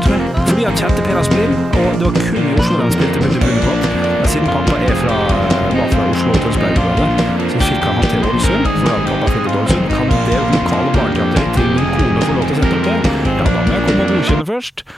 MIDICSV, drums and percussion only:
0, 0, Header, 1, 2, 480
1, 0, Start_track
1, 0, Tempo, 418702
1, 62, Time_signature, 4, 2, 24, 8
1, 16533, End_track
2, 0, Start_track
2, 0, Title_t, "Drums"
2, 56, Note_on_c, 9, 46, 91
2, 64, Note_on_c, 9, 36, 127
2, 171, Note_off_c, 9, 46, 0
2, 178, Note_off_c, 9, 36, 0
2, 304, Note_on_c, 9, 46, 64
2, 418, Note_off_c, 9, 46, 0
2, 423, Note_on_c, 9, 36, 86
2, 431, Note_on_c, 9, 38, 34
2, 538, Note_off_c, 9, 36, 0
2, 539, Note_on_c, 9, 46, 79
2, 546, Note_off_c, 9, 38, 0
2, 550, Note_on_c, 9, 38, 116
2, 654, Note_off_c, 9, 46, 0
2, 664, Note_off_c, 9, 38, 0
2, 783, Note_on_c, 9, 46, 60
2, 897, Note_off_c, 9, 46, 0
2, 1021, Note_on_c, 9, 46, 79
2, 1023, Note_on_c, 9, 36, 110
2, 1136, Note_off_c, 9, 46, 0
2, 1138, Note_off_c, 9, 36, 0
2, 1259, Note_on_c, 9, 46, 61
2, 1374, Note_off_c, 9, 46, 0
2, 1393, Note_on_c, 9, 38, 35
2, 1495, Note_on_c, 9, 46, 86
2, 1505, Note_off_c, 9, 38, 0
2, 1505, Note_on_c, 9, 38, 115
2, 1610, Note_off_c, 9, 46, 0
2, 1620, Note_off_c, 9, 38, 0
2, 1744, Note_on_c, 9, 46, 64
2, 1858, Note_off_c, 9, 46, 0
2, 1982, Note_on_c, 9, 46, 89
2, 1986, Note_on_c, 9, 36, 124
2, 2097, Note_off_c, 9, 46, 0
2, 2101, Note_off_c, 9, 36, 0
2, 2106, Note_on_c, 9, 36, 76
2, 2217, Note_on_c, 9, 46, 67
2, 2220, Note_off_c, 9, 36, 0
2, 2332, Note_off_c, 9, 46, 0
2, 2348, Note_on_c, 9, 36, 87
2, 2353, Note_on_c, 9, 38, 35
2, 2461, Note_on_c, 9, 46, 88
2, 2463, Note_off_c, 9, 36, 0
2, 2468, Note_off_c, 9, 38, 0
2, 2471, Note_on_c, 9, 38, 113
2, 2575, Note_off_c, 9, 46, 0
2, 2586, Note_off_c, 9, 38, 0
2, 2705, Note_on_c, 9, 46, 63
2, 2820, Note_off_c, 9, 46, 0
2, 2951, Note_on_c, 9, 36, 115
2, 2961, Note_on_c, 9, 38, 66
2, 3066, Note_off_c, 9, 36, 0
2, 3076, Note_off_c, 9, 38, 0
2, 3088, Note_on_c, 9, 38, 65
2, 3202, Note_off_c, 9, 38, 0
2, 3325, Note_on_c, 9, 38, 74
2, 3438, Note_off_c, 9, 38, 0
2, 3438, Note_on_c, 9, 38, 96
2, 3553, Note_off_c, 9, 38, 0
2, 3679, Note_on_c, 9, 38, 101
2, 3794, Note_off_c, 9, 38, 0
2, 3794, Note_on_c, 9, 38, 102
2, 3909, Note_off_c, 9, 38, 0
2, 3913, Note_on_c, 9, 49, 127
2, 3914, Note_on_c, 9, 36, 123
2, 4027, Note_off_c, 9, 49, 0
2, 4028, Note_off_c, 9, 36, 0
2, 4148, Note_on_c, 9, 51, 73
2, 4152, Note_on_c, 9, 36, 83
2, 4262, Note_off_c, 9, 51, 0
2, 4267, Note_off_c, 9, 36, 0
2, 4283, Note_on_c, 9, 38, 33
2, 4392, Note_on_c, 9, 51, 102
2, 4398, Note_off_c, 9, 38, 0
2, 4402, Note_on_c, 9, 38, 115
2, 4506, Note_off_c, 9, 51, 0
2, 4517, Note_off_c, 9, 38, 0
2, 4630, Note_on_c, 9, 51, 75
2, 4744, Note_off_c, 9, 51, 0
2, 4862, Note_on_c, 9, 51, 100
2, 4870, Note_on_c, 9, 36, 111
2, 4977, Note_off_c, 9, 51, 0
2, 4985, Note_off_c, 9, 36, 0
2, 5106, Note_on_c, 9, 51, 72
2, 5220, Note_off_c, 9, 51, 0
2, 5351, Note_on_c, 9, 36, 93
2, 5351, Note_on_c, 9, 51, 101
2, 5361, Note_on_c, 9, 38, 116
2, 5465, Note_off_c, 9, 51, 0
2, 5466, Note_off_c, 9, 36, 0
2, 5476, Note_off_c, 9, 38, 0
2, 5592, Note_on_c, 9, 36, 105
2, 5595, Note_on_c, 9, 51, 75
2, 5605, Note_on_c, 9, 38, 34
2, 5707, Note_off_c, 9, 36, 0
2, 5709, Note_off_c, 9, 51, 0
2, 5720, Note_off_c, 9, 38, 0
2, 5831, Note_on_c, 9, 51, 106
2, 5946, Note_off_c, 9, 51, 0
2, 6066, Note_on_c, 9, 51, 83
2, 6070, Note_on_c, 9, 36, 80
2, 6180, Note_off_c, 9, 51, 0
2, 6184, Note_off_c, 9, 36, 0
2, 6197, Note_on_c, 9, 38, 35
2, 6305, Note_on_c, 9, 51, 109
2, 6312, Note_off_c, 9, 38, 0
2, 6316, Note_on_c, 9, 38, 120
2, 6420, Note_off_c, 9, 51, 0
2, 6430, Note_off_c, 9, 38, 0
2, 6543, Note_on_c, 9, 51, 84
2, 6658, Note_off_c, 9, 51, 0
2, 6782, Note_on_c, 9, 51, 105
2, 6787, Note_on_c, 9, 36, 112
2, 6896, Note_off_c, 9, 51, 0
2, 6902, Note_off_c, 9, 36, 0
2, 7028, Note_on_c, 9, 51, 83
2, 7143, Note_off_c, 9, 51, 0
2, 7264, Note_on_c, 9, 51, 114
2, 7267, Note_on_c, 9, 36, 95
2, 7274, Note_on_c, 9, 38, 124
2, 7378, Note_off_c, 9, 51, 0
2, 7382, Note_off_c, 9, 36, 0
2, 7389, Note_off_c, 9, 38, 0
2, 7502, Note_on_c, 9, 51, 77
2, 7509, Note_on_c, 9, 36, 83
2, 7616, Note_off_c, 9, 51, 0
2, 7623, Note_off_c, 9, 36, 0
2, 7746, Note_on_c, 9, 51, 111
2, 7749, Note_on_c, 9, 36, 122
2, 7861, Note_off_c, 9, 51, 0
2, 7864, Note_off_c, 9, 36, 0
2, 7990, Note_on_c, 9, 51, 78
2, 7992, Note_on_c, 9, 36, 80
2, 8105, Note_off_c, 9, 51, 0
2, 8106, Note_off_c, 9, 36, 0
2, 8130, Note_on_c, 9, 38, 35
2, 8231, Note_on_c, 9, 51, 108
2, 8241, Note_off_c, 9, 38, 0
2, 8241, Note_on_c, 9, 38, 115
2, 8346, Note_off_c, 9, 51, 0
2, 8356, Note_off_c, 9, 38, 0
2, 8479, Note_on_c, 9, 51, 77
2, 8594, Note_off_c, 9, 51, 0
2, 8717, Note_on_c, 9, 36, 118
2, 8722, Note_on_c, 9, 51, 103
2, 8832, Note_off_c, 9, 36, 0
2, 8837, Note_off_c, 9, 51, 0
2, 8960, Note_on_c, 9, 51, 74
2, 9074, Note_off_c, 9, 51, 0
2, 9195, Note_on_c, 9, 36, 93
2, 9200, Note_on_c, 9, 51, 103
2, 9210, Note_on_c, 9, 38, 119
2, 9309, Note_off_c, 9, 36, 0
2, 9315, Note_off_c, 9, 51, 0
2, 9325, Note_off_c, 9, 38, 0
2, 9436, Note_on_c, 9, 36, 79
2, 9440, Note_on_c, 9, 51, 73
2, 9450, Note_on_c, 9, 38, 33
2, 9551, Note_off_c, 9, 36, 0
2, 9554, Note_off_c, 9, 51, 0
2, 9565, Note_off_c, 9, 38, 0
2, 9674, Note_on_c, 9, 36, 116
2, 9679, Note_on_c, 9, 51, 109
2, 9789, Note_off_c, 9, 36, 0
2, 9794, Note_off_c, 9, 51, 0
2, 9914, Note_on_c, 9, 36, 82
2, 9920, Note_on_c, 9, 51, 71
2, 10029, Note_off_c, 9, 36, 0
2, 10034, Note_off_c, 9, 51, 0
2, 10051, Note_on_c, 9, 38, 37
2, 10152, Note_on_c, 9, 51, 108
2, 10162, Note_off_c, 9, 38, 0
2, 10162, Note_on_c, 9, 38, 112
2, 10267, Note_off_c, 9, 51, 0
2, 10277, Note_off_c, 9, 38, 0
2, 10395, Note_on_c, 9, 51, 83
2, 10509, Note_off_c, 9, 51, 0
2, 10631, Note_on_c, 9, 36, 114
2, 10635, Note_on_c, 9, 51, 101
2, 10746, Note_off_c, 9, 36, 0
2, 10750, Note_off_c, 9, 51, 0
2, 10877, Note_on_c, 9, 51, 78
2, 10992, Note_off_c, 9, 51, 0
2, 11110, Note_on_c, 9, 36, 90
2, 11115, Note_on_c, 9, 51, 111
2, 11126, Note_on_c, 9, 38, 125
2, 11224, Note_off_c, 9, 36, 0
2, 11230, Note_off_c, 9, 51, 0
2, 11240, Note_off_c, 9, 38, 0
2, 11348, Note_on_c, 9, 36, 82
2, 11356, Note_on_c, 9, 51, 82
2, 11366, Note_on_c, 9, 38, 34
2, 11463, Note_off_c, 9, 36, 0
2, 11471, Note_off_c, 9, 51, 0
2, 11481, Note_off_c, 9, 38, 0
2, 11587, Note_on_c, 9, 36, 122
2, 11590, Note_on_c, 9, 49, 108
2, 11701, Note_off_c, 9, 36, 0
2, 11704, Note_off_c, 9, 49, 0
2, 11826, Note_on_c, 9, 36, 77
2, 11827, Note_on_c, 9, 51, 82
2, 11940, Note_off_c, 9, 36, 0
2, 11941, Note_off_c, 9, 51, 0
2, 11959, Note_on_c, 9, 38, 33
2, 12066, Note_on_c, 9, 51, 110
2, 12074, Note_off_c, 9, 38, 0
2, 12076, Note_on_c, 9, 38, 119
2, 12181, Note_off_c, 9, 51, 0
2, 12191, Note_off_c, 9, 38, 0
2, 12298, Note_on_c, 9, 51, 80
2, 12413, Note_off_c, 9, 51, 0
2, 12537, Note_on_c, 9, 51, 100
2, 12543, Note_on_c, 9, 36, 114
2, 12652, Note_off_c, 9, 51, 0
2, 12658, Note_off_c, 9, 36, 0
2, 12782, Note_on_c, 9, 51, 76
2, 12896, Note_off_c, 9, 51, 0
2, 13024, Note_on_c, 9, 51, 102
2, 13026, Note_on_c, 9, 36, 92
2, 13034, Note_on_c, 9, 38, 125
2, 13138, Note_off_c, 9, 51, 0
2, 13140, Note_off_c, 9, 36, 0
2, 13149, Note_off_c, 9, 38, 0
2, 13267, Note_on_c, 9, 36, 110
2, 13267, Note_on_c, 9, 51, 77
2, 13277, Note_on_c, 9, 38, 33
2, 13381, Note_off_c, 9, 51, 0
2, 13382, Note_off_c, 9, 36, 0
2, 13392, Note_off_c, 9, 38, 0
2, 13502, Note_on_c, 9, 51, 109
2, 13616, Note_off_c, 9, 51, 0
2, 13747, Note_on_c, 9, 51, 74
2, 13750, Note_on_c, 9, 36, 85
2, 13862, Note_off_c, 9, 51, 0
2, 13865, Note_off_c, 9, 36, 0
2, 13994, Note_on_c, 9, 51, 100
2, 14005, Note_on_c, 9, 38, 115
2, 14109, Note_off_c, 9, 51, 0
2, 14119, Note_off_c, 9, 38, 0
2, 14237, Note_on_c, 9, 51, 79
2, 14351, Note_off_c, 9, 51, 0
2, 14470, Note_on_c, 9, 51, 101
2, 14474, Note_on_c, 9, 36, 112
2, 14585, Note_off_c, 9, 51, 0
2, 14589, Note_off_c, 9, 36, 0
2, 14716, Note_on_c, 9, 51, 81
2, 14831, Note_off_c, 9, 51, 0
2, 14949, Note_on_c, 9, 51, 108
2, 14951, Note_on_c, 9, 36, 97
2, 14960, Note_on_c, 9, 38, 118
2, 15064, Note_off_c, 9, 51, 0
2, 15066, Note_off_c, 9, 36, 0
2, 15074, Note_off_c, 9, 38, 0
2, 15189, Note_on_c, 9, 51, 78
2, 15191, Note_on_c, 9, 36, 80
2, 15303, Note_off_c, 9, 51, 0
2, 15306, Note_off_c, 9, 36, 0
2, 15426, Note_on_c, 9, 51, 119
2, 15429, Note_on_c, 9, 36, 117
2, 15541, Note_off_c, 9, 51, 0
2, 15543, Note_off_c, 9, 36, 0
2, 15668, Note_on_c, 9, 51, 79
2, 15669, Note_on_c, 9, 36, 85
2, 15783, Note_off_c, 9, 51, 0
2, 15784, Note_off_c, 9, 36, 0
2, 15798, Note_on_c, 9, 38, 36
2, 15906, Note_on_c, 9, 51, 107
2, 15913, Note_off_c, 9, 38, 0
2, 15916, Note_on_c, 9, 38, 111
2, 16020, Note_off_c, 9, 51, 0
2, 16031, Note_off_c, 9, 38, 0
2, 16140, Note_on_c, 9, 51, 83
2, 16255, Note_off_c, 9, 51, 0
2, 16378, Note_on_c, 9, 51, 109
2, 16383, Note_on_c, 9, 36, 116
2, 16493, Note_off_c, 9, 51, 0
2, 16498, Note_off_c, 9, 36, 0
2, 16533, End_track
0, 0, End_of_file